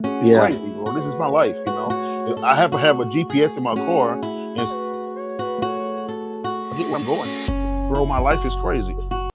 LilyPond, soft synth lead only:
\new Staff \with { instrumentName = "Soft synth lead" } { \time 4/4 \key fis \minor \tempo 4 = 129 fis''4 r4 b'4 cis''8 b'8 | cis''4 r2. | fis''4 r4 b'4 cis''8 b'8 | cis''4 r2. |
r1 | }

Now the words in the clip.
It's Yeah. crazy, bro. This is my life, you know. I have to have a GPS in my car and forget where I'm going. Bro, my life is crazy.